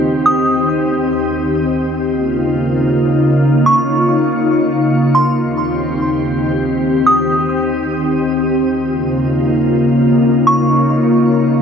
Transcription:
0.00 1.93 D#2 medium
0.00 1.93 D#3 medium
0.00 1.93 C4 medium
0.00 1.93 G4 medium
0.26 1.49 D#6 loud
1.96 5.33 C#3 medium
1.96 5.33 A#3 medium
1.96 5.33 D#4 medium
1.96 5.33 F4 medium
3.66 5.11 C#6 loud
5.15 5.35 C6 medium
5.36 8.73 D#2 medium
5.36 8.73 D#3 medium
5.36 8.73 C4 medium
5.36 8.73 G4 medium
7.07 8.30 D#6 loud
8.77 11.61 C#3 medium
8.77 11.61 A#3 medium
8.77 11.61 D#4 medium
8.77 11.61 F4 medium
10.47 11.61 C#6 loud

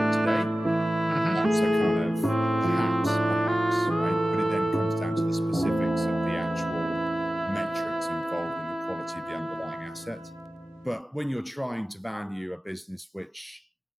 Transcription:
0.00 2.19 A2 medium
0.00 0.63 E3 soft
0.00 1.40 A3 soft
0.00 0.24 D4 medium
0.27 0.43 E4 medium
0.65 1.81 E3 soft
0.65 1.46 E4 medium
1.44 2.21 A3 soft
1.44 2.04 G#4 medium
1.83 2.22 E3 soft
2.24 3.03 A2 soft
2.24 3.02 C4 medium
2.64 4.26 F3 soft
3.04 4.69 A2 soft
3.04 3.49 D4 medium
3.48 3.89 F4 medium
3.87 5.15 E3 soft
3.87 5.14 A4 medium
4.74 5.59 A2 soft
5.17 5.59 E3 soft
5.53 9.85 A1 soft
5.57 9.89 E2 soft
5.57 9.93 E3 soft
5.63 9.97 A3 soft
5.63 9.95 E4 medium
5.69 10.01 C4 soft

